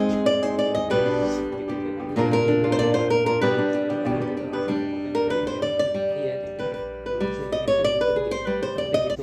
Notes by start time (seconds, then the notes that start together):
Already playing: G#3 C4 D#4 G#4 D#5
0.12 G#4
0.26 D5, muted nylon-string guitar stroke
0.42 G#3 C4 D#4 G#4 C5
0.59 D5
0.74 G#3 C4 D#4 G#4 D#5
0.90 G2 B2 D3 G3 B3 G4 B4
1.06 D4
1.20 D3 G3 B3 G4
1.38 G4
1.52 muted nylon-string guitar stroke
1.68 D3 G3 B3 G4
1.99 D3 G3 B3 G4
2.16 A#2 D3 A#3 D4 F4 A#4
2.31 A#3 D4 F4 A#4
2.47 D4, muted nylon-string guitar stroke
2.63 A#3 D4 F4
2.72 C5
2.79 A#2 D3 A#3 D4 F4 D5
2.94 A#3 D4 F4 C5
3.10 A#4, muted nylon-string guitar stroke
3.26 A#3 D4 F4 A#4
3.41 G2 B2 D3 G3 B3 G4 B4
3.57 D3 G3 B3 D4 G4
3.73 G4, muted nylon-string guitar stroke
3.89 D3 G3 B3 G4
4.05 G2 B2 D3 G3 B3 G4
4.20 D3 G3 B3 G4
4.37 G4, muted nylon-string guitar stroke
4.52 D3 G3 B3 G4 B4
4.68 G3 D4 G4
5.15 A#4
5.30 B4
5.47 C5
5.62 D5
5.79 D5
5.94 G3
6.59 G4 B4
6.74 B4
7.06 B4
7.20 G3
7.52 D#5
7.68 C#5
7.84 D5
8.01 B4
8.16 G#4
8.31 C5
8.46 G3 B4
8.63 C5
8.78 D5
8.94 D#5
9.10 D5